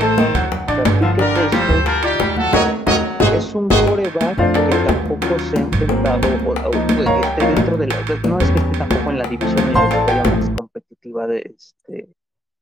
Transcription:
Already playing: upright bass A1
0.01 upright piano A3 A4 A5, trumpet section A4 C5, high conga, high timbale
0.17 baritone saxophone D#3, upright piano D#3 D#4 D#5, high bongo, high conga
0.34 upright bass D2, upright piano F#3 F#4 F#5, high bongo, high conga, low conga, high timbale
0.52 high bongo, high conga, low conga
0.68 upright bass A1, upright piano D4 D5 D6, high conga, high timbale
0.85 upright bass G1, high bongo, low bongo, high conga, high timbale, low timbale
1.02 baritone saxophone D3, upright piano F3 F4 F5, high bongo, high conga
1.19 upright piano D3 D4 D5, trumpet section G4 A#4, high bongo, high conga
1.36 baritone saxophone F3, high conga, high timbale
1.52 upright piano F3 F4 F5, baritone saxophone G3, trumpet section A4 C5, high bongo, high conga, high timbale
1.69 upright bass D2, upright piano G3 G4 G5, high bongo, high conga
1.86 baritone saxophone F3, trumpet section G4 A#4, high bongo, high conga, high timbale
2.03 trumpet section D#4 G4, upright piano F4 D5 D6, high bongo, high conga, high timbale
2.20 upright bass D#2, baritone saxophone G3, high bongo, low bongo, high conga, high timbale
2.36 upright piano F#3 F#4 F#5, trumpet section F4 A4, high bongo, high conga
2.53 upright bass D#2, baritone saxophone F#3, upright piano D#4 F#4 A#4, trumpet section A#4 C#5 D#5, low bongo, high conga, high timbale
2.87 upright bass D#2, baritone saxophone F#3, upright piano D#4 F#4 A#4, trumpet section A#4 C#5 D#5, low bongo, high conga, high timbale
3.20 upright bass G#1, upright piano D#4 F#4 G#4, trumpet section F#4 G#4 C5, low bongo, high conga, high timbale
3.70 upright bass G#1, baritone saxophone D#3, upright piano D#4 F#4 G#4, trumpet section F#4 G#4 C5, low bongo, high conga, high timbale
3.88 high bongo
4.04 high conga, high timbale
4.21 high bongo, high conga, high timbale
4.38 upright bass F2, upright piano A3 C4 D4 F4 C5 D5 F5, high bongo, high conga
4.54 upright piano D4 A4 A#4 D5, high bongo, high conga, high timbale
4.72 upright piano C4 F4 A4 C5, high bongo, high conga, high timbale
4.88 upright bass D#2, high bongo, low bongo, high conga, high timbale, low timbale
5.06 high bongo, high conga
5.21 upright piano F#3 C#4 F4, high bongo, high conga, high timbale
5.39 high conga, high timbale
5.56 high bongo, high conga
5.72 upright bass G#1, high bongo, high conga, low conga, high timbale
5.88 upright piano F#3 A#3 C4, high bongo, high conga
6.06 high conga, high timbale
6.22 upright bass C#2, high bongo, low bongo, high conga, high timbale
6.39 high bongo, high conga
6.56 high bongo, high conga
6.73 upright piano F3 A#3 D#4, high conga, high timbale
6.89 high bongo, high conga, high timbale
7.06 upright bass C#2, upright piano A#4 C#5 F5 A#5, high bongo, high conga
7.23 upright piano G4 G5, high bongo, high conga, high timbale
7.40 upright piano F3 A#3 D#4 F4 A#4 C#5 F5, high bongo, high conga, high timbale
7.56 upright bass A1, high bongo, low bongo, high conga, high timbale
7.74 high bongo
7.90 high bongo, high conga, high timbale
8.07 high conga, high timbale
8.24 high bongo, high conga
8.40 upright bass E2, upright piano G3 B3 C#4, high bongo, high conga, low conga, high timbale
8.57 high bongo, high conga, low conga
8.74 high conga, high timbale
8.90 upright bass D2, high bongo, low bongo, high conga, high timbale, low timbale
9.08 high bongo, high conga
9.24 high bongo, high conga
9.41 upright piano F3 A3 C4, high conga, high timbale
9.58 high bongo, high conga, high timbale
9.74 upright bass A1, upright piano C5 F5 A5 C6, high bongo, high conga
9.91 upright piano A4 D5 F5 A5, high bongo, high conga, high timbale
10.08 upright piano G4 G5, high bongo, high conga, high timbale
10.25 upright bass A1, upright piano F3 A3 C4, high bongo, low bongo, high conga, high timbale, low timbale
10.41 high bongo, high conga

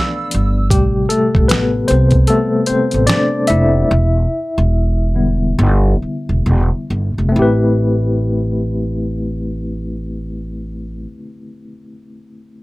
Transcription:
Already playing: tine electric piano E3 F3 A3 D4 D5, woodwind section A4 F5 B5 E6
0.31 upright bass G1, closed hi-hat
0.70 upright bass A1, tine electric piano C3 G3 G4, kick, closed hi-hat
1.09 tine electric piano A3 A4, closed hi-hat
1.35 upright bass A1, kick
1.48 tine electric piano B3 B4, finger snap, snare, closed hi-hat
1.88 upright bass C2, tine electric piano C4 C5, closed hi-hat
2.11 kick, closed hi-hat
2.27 tine electric piano C3 G3 A3 B3 A4, closed hi-hat
2.66 tine electric piano C4 C5, muted upright bass stroke, closed hi-hat
2.91 upright bass A1, closed hi-hat
3.07 tine electric piano D4 D5, finger snap, snare, closed hi-hat
3.47 upright bass F1, tine electric piano E4 E5, closed hi-hat
3.91 upright bass E1
4.58 upright bass E1
5.15 tine electric piano D3 G3 B3
5.59 upright bass G1
6.02 muted upright bass stroke
6.29 upright bass E1
6.46 upright bass E1
6.90 upright bass G1
7.18 upright bass F1
7.29 tine electric piano A3 C4
7.36 upright bass A1, tine electric piano E4 G4
7.42 tine electric piano B4

